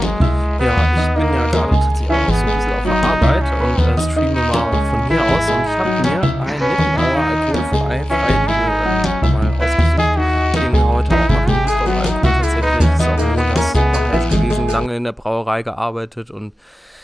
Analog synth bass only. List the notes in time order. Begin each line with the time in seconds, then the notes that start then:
Already playing: G#1
0.20 C#2
0.77 D#2
1.71 C#2
2.28 G#1
3.22 C#2
3.78 D#2
4.72 C#2
5.10 A#1
5.29 G#1
6.23 C#2
6.79 D#2
7.72 C#2
8.29 G#1
9.22 C#2
9.79 D#2
10.73 C#2
11.11 A#1
11.29 G#1
12.24 C#2
12.80 D#2
13.75 C#2
14.13 A#1
14.32 G#1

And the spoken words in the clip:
Ja, ich bin ja gerade tatsächlich auch noch so ein bisschen auf der Arbeit und äh, streame mal von hier aus und ich habe mir ein Nittenauer alkoholfrei, freie Liebe ähm, mal ausgesucht. Hatte irgendwie heute auch mal keine Lust auf Alkohol tatsächlich. Ist auch montags super heiß gewesen, lange in der Brauerei gearbeitet und